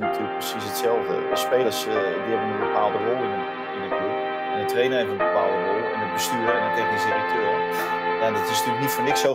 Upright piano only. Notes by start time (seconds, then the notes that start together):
0.02 A#1 F5
1.31 D#4 G4 C5 D#5
1.96 D5
2.60 A#1 A#4
3.91 D#4 G4 C5 D#5
5.20 A#1 D#5
6.47 F4 A4 C5 D5
7.11 C5
7.79 A#1 A5
9.09 F4 A4 C5 G5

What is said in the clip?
natuurlijk precies hetzelfde. Spelers eh, die hebben een bepaalde rol in een, in een club. En de trainer heeft een bepaalde rol. En het bestuur en de technisch directeur. Ja, dat is natuurlijk niet voor niks zo